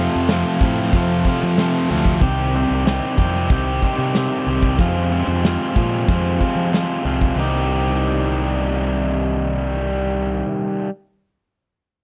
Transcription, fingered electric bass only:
0.16 0.43 F2 medium
0.61 0.90 A2 medium
0.92 1.21 F2 medium
1.43 1.71 F3 medium
1.90 2.19 D2 medium
2.21 2.64 C2 medium
2.70 2.99 C2 medium
3.18 3.47 F2 medium
3.50 3.79 C2 medium
3.98 4.27 C3 medium
4.46 4.75 C2 medium
4.79 5.22 F2 medium
5.27 5.56 F2 medium
5.76 6.05 A#2 medium
6.08 6.37 F2 medium
6.56 6.85 F3 medium
7.05 7.34 C2 medium
7.36 10.42 C2 medium

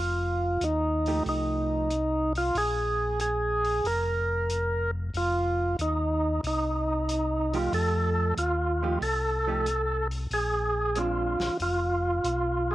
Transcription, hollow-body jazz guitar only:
1.08 1.88 F3 medium
1.08 1.88 A3 medium
1.08 1.88 D#4 medium
1.08 1.88 G4 medium
7.54 8.34 F3 medium
7.54 8.34 A3 medium
7.54 8.34 D#4 medium
7.54 8.35 G4 medium
8.83 9.01 F3 medium
8.83 9.01 A3 medium
8.83 9.01 D#4 medium
8.83 9.01 G4 medium
9.47 9.65 F3 medium
9.47 9.66 A3 medium
9.47 9.66 D#4 medium
9.47 9.66 G4 medium
10.96 11.36 G#3 medium
10.96 11.36 C4 soft
10.96 11.37 D4 medium

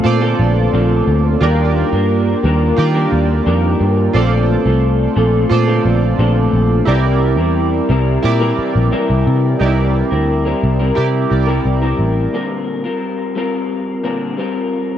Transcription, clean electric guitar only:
0.00 0.21 A3 medium
0.00 0.21 C4 medium
0.00 0.21 F4 medium
0.00 0.20 A4 medium
0.21 0.72 A#2 medium
0.21 0.72 D3 medium
0.21 0.72 A3 medium
0.21 0.72 C4 medium
0.21 0.73 F4 medium
0.21 0.73 A4 medium
0.73 1.41 A#2 medium
0.73 1.41 D3 medium
0.73 1.42 A3 medium
0.73 1.42 C4 medium
0.73 1.42 F4 loud
0.73 1.42 A4 loud
1.42 1.93 D#3 medium
1.42 1.93 G3 medium
1.42 1.93 A#3 medium
1.42 1.93 D4 medium
1.42 1.91 A#4 medium
1.92 2.43 A#3 soft
1.92 2.44 D4 medium
1.92 2.44 A#4 medium
2.43 2.95 G3 medium
2.43 2.94 A#3 medium
2.43 2.94 D4 medium
2.43 2.93 A#4 medium
2.94 3.45 D#3 medium
2.94 3.45 G3 medium
2.94 3.46 A#3 medium
2.94 3.46 D4 medium
2.94 3.46 A#4 medium
3.46 4.14 D#3 loud
3.46 4.15 G3 medium
3.46 4.15 A#3 medium
3.46 4.15 D4 loud
3.46 4.16 A#4 loud
4.15 4.66 A#2 medium
4.15 4.66 D3 medium
4.15 4.66 A3 medium
4.15 4.66 C4 medium
4.15 4.65 F4 medium
4.15 4.64 A4 medium
4.65 5.14 A3 medium
4.65 5.15 C4 medium
4.65 5.16 F4 medium
4.65 5.17 A4 medium
5.16 5.67 A3 medium
5.16 5.67 C4 medium
5.16 5.67 F4 medium
5.16 5.66 A4 medium
5.67 6.17 A#2 medium
5.67 6.17 D3 medium
5.67 6.18 A3 medium
5.67 6.18 C4 medium
5.67 6.18 F4 medium
5.67 6.19 A4 medium
6.18 6.86 A#2 medium
6.18 6.87 D3 medium
6.18 6.87 A3 loud
6.18 6.87 C4 loud
6.18 6.87 F4 medium
6.18 6.88 A4 loud
6.87 7.38 C3 medium
6.87 7.38 E3 medium
6.87 7.38 G3 medium
6.87 7.38 C4 medium
6.87 7.37 E4 medium
6.87 7.36 A#4 loud
7.37 7.88 G3 medium
7.37 7.89 C4 medium
7.37 7.89 E4 soft
7.37 7.89 A#4 medium
7.89 8.40 G3 medium
7.89 8.40 C4 medium
7.89 8.40 E4 medium
7.89 8.39 A#4 medium
8.40 8.90 C3 medium
8.40 8.90 E3 medium
8.40 8.91 G3 medium
8.40 8.91 C4 medium
8.40 8.91 E4 medium
8.40 8.92 A#4 medium
8.91 9.59 C3 medium
8.91 9.60 E3 medium
8.91 9.60 G3 loud
8.91 9.61 C4 medium
8.91 9.61 E4 loud
8.91 9.61 A#4 loud
9.60 10.11 C3 medium
9.60 10.11 E3 medium
9.60 10.12 G3 medium
9.60 10.12 C4 medium
9.60 10.10 E4 medium
9.60 10.09 A#4 medium
10.11 10.46 G3 soft
10.11 10.46 C4 soft
10.11 10.45 E4 medium
10.11 10.44 A#4 medium
10.45 10.80 G3 medium
10.45 10.80 C4 medium
10.45 10.79 E4 medium
10.45 10.78 A#4 medium
10.79 11.49 G3 soft
10.79 11.48 C4 soft
10.79 11.47 E4 soft
10.79 11.47 A#4 medium
11.47 11.83 G3 soft
11.47 11.82 C4 soft
11.47 11.81 E4 medium
11.47 11.81 A#4 medium
11.82 12.33 G3 soft
11.82 12.33 C4 soft
11.82 12.33 E4 soft
11.82 12.33 A#4 medium
12.33 12.84 A#2 medium
12.33 12.84 D3 medium
12.33 12.84 G3 medium
12.33 12.84 C4 medium
12.33 12.83 F4 medium
12.33 12.83 A#4 medium
12.84 13.34 G3 soft
12.84 13.35 C4 soft
12.84 13.35 F4 soft
12.84 13.35 A#4 soft
13.35 14.04 G3 medium
13.35 14.04 C4 medium
13.35 14.03 F4 medium
13.35 14.05 A#4 medium
14.04 14.38 A#2 medium
14.04 14.38 D3 medium
14.04 14.36 G3 medium
14.04 14.37 C4 medium
14.04 14.37 F4 medium
14.04 14.38 A#4 medium
14.37 14.97 G3 medium
14.37 14.97 C4 medium
14.37 14.97 F4 medium
14.37 14.97 A#4 medium

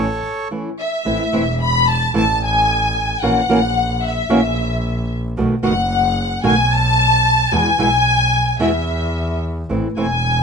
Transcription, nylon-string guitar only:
0.51 0.69 E3 medium
0.51 0.69 A3 soft
0.51 0.69 C#4 medium
0.51 0.69 E4 medium
1.05 1.23 E3 medium
1.05 1.23 A3 medium
1.05 1.23 C4 soft
1.05 1.23 E4 medium
1.33 1.42 E3 medium
1.33 1.42 A3 medium
1.33 1.43 C4 medium
1.33 1.43 E4 medium
2.14 2.23 E3 medium
2.14 2.24 A3 medium
2.14 2.24 C4 medium
2.14 2.24 E4 medium
3.22 3.39 E3 medium
3.22 3.40 A#3 soft
3.22 3.40 C#4 medium
3.22 3.40 F#4 medium
3.22 3.40 A#4 medium
3.49 3.58 E3 medium
3.49 3.59 A#3 medium
3.49 3.59 C#4 medium
3.49 3.59 F#4 medium
3.49 3.59 A#4 medium
4.29 4.39 E3 medium
4.29 4.39 A#3 medium
4.29 4.39 C#4 medium
4.29 4.39 F#4 medium
4.29 4.39 A#4 medium
5.37 5.54 B2 medium
5.37 5.54 D#3 medium
5.37 5.54 A3 medium
5.37 5.54 B3 medium
5.37 5.55 F#4 medium
5.63 5.72 B2 medium
5.63 5.73 D#3 medium
5.63 5.73 A3 medium
5.63 5.73 B3 medium
5.63 5.73 F#4 medium
6.44 6.53 B2 medium
6.44 6.53 D#3 medium
6.44 6.53 A3 medium
6.44 6.54 B3 medium
6.44 6.54 F#4 medium
7.52 7.69 B2 medium
7.52 7.69 E3 medium
7.52 7.69 G#3 medium
7.52 7.69 B3 medium
7.52 7.69 E4 medium
7.79 7.88 B2 medium
7.79 7.88 E3 medium
7.79 7.88 G#3 medium
7.79 7.88 B3 medium
7.79 7.88 E4 medium
8.60 8.69 B2 medium
8.60 8.69 E3 medium
8.60 8.69 G#3 medium
8.60 8.69 B3 medium
8.60 8.70 E4 medium
9.69 9.86 E3 medium
9.69 9.87 A3 medium
9.69 9.87 C4 medium
9.69 9.87 E4 medium
9.97 10.06 E3 medium
9.97 10.06 A3 medium
9.97 10.06 C4 medium
9.97 10.06 E4 medium

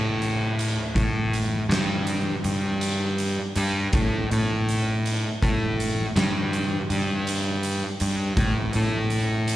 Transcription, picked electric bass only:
0.00 0.77 A2 medium
0.95 1.57 A2 medium
1.69 2.31 G2 loud
2.45 3.37 G2 medium
3.56 3.87 G2 medium
3.93 4.24 A2 medium
4.32 5.23 A2 medium
5.42 6.04 A2 medium
6.16 6.77 G2 loud
6.90 7.82 G2 medium
8.01 8.32 G2 medium
8.37 8.68 A2 loud
8.75 9.56 A2 medium

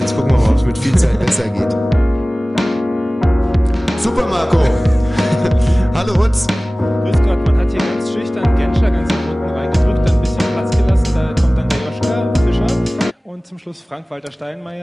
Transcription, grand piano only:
0.00 1.57 G#2 medium
0.00 1.58 F#3 medium
0.00 1.59 A#3 medium
0.00 1.60 B3 medium
0.00 1.60 D#4 medium
1.57 1.85 G#2 medium
1.57 1.86 F#3 medium
1.57 1.86 A#3 medium
1.57 1.87 B3 medium
1.57 1.87 D#4 medium
1.91 2.46 G#3 medium
1.91 2.46 A#3 medium
1.91 2.47 C#4 medium
1.91 2.47 F4 loud
2.55 3.21 G#3 medium
2.55 3.21 A#3 medium
2.55 3.22 C#4 medium
2.55 3.23 F4 loud
3.21 4.03 D#2 medium
3.21 4.03 F#3 medium
3.21 4.04 A#3 medium
3.21 4.04 C#4 medium
3.21 3.87 F4 medium
3.88 4.06 F4 medium
3.88 4.05 G#4 medium
4.07 4.20 F#4 medium
4.07 4.20 A#4 medium
4.21 4.38 A#4 medium
4.21 4.38 C#5 medium
4.39 4.70 F#4 medium
4.39 4.70 A#4 medium
4.51 5.06 G#2 medium
4.51 5.07 F#3 medium
4.51 5.07 A#3 medium
4.51 5.08 B3 medium
4.51 5.08 D#4 medium
5.17 6.24 G#2 medium
5.17 6.24 F#3 medium
5.17 6.25 A#3 medium
5.17 6.25 B3 medium
5.17 6.25 D#4 medium
6.79 7.07 G#2 medium
6.79 7.07 F#3 medium
6.79 7.08 A#3 medium
6.79 7.08 B3 medium
6.79 7.09 D#4 medium
7.13 7.67 G#3 medium
7.13 7.68 A#3 medium
7.13 7.69 C#4 medium
7.13 7.69 F4 loud
7.76 8.43 G#3 medium
7.76 8.43 A#3 medium
7.76 8.44 C#4 medium
7.76 8.45 F4 loud
8.43 9.24 D#2 medium
8.43 9.25 F#3 medium
8.43 9.25 A#3 medium
8.43 9.25 C#4 medium
8.43 9.09 F4 medium
9.10 9.27 F4 medium
9.10 9.27 G#4 medium
9.28 9.42 F#4 medium
9.28 9.41 A#4 medium
9.42 9.59 A#4 medium
9.42 9.59 C#5 medium
9.60 9.92 F#4 medium
9.60 9.91 A#4 medium
9.73 10.28 G#2 medium
9.73 10.28 F#3 medium
9.73 10.29 A#3 medium
9.73 10.29 B3 medium
9.73 10.30 D#4 medium
10.38 11.46 G#2 medium
10.38 11.46 F#3 medium
10.38 11.46 A#3 medium
10.38 11.47 B3 medium
10.38 11.47 D#4 medium
12.01 12.29 G#2 medium
12.01 12.29 F#3 medium
12.01 12.30 A#3 medium
12.01 12.30 B3 medium
12.01 12.30 D#4 medium
12.34 12.89 G#3 medium
12.34 12.90 A#3 medium
12.34 12.90 C#4 medium
12.34 12.91 F4 loud
12.98 13.12 G#3 medium
12.98 13.12 A#3 medium
12.98 13.12 C#4 medium
12.98 13.12 F4 loud

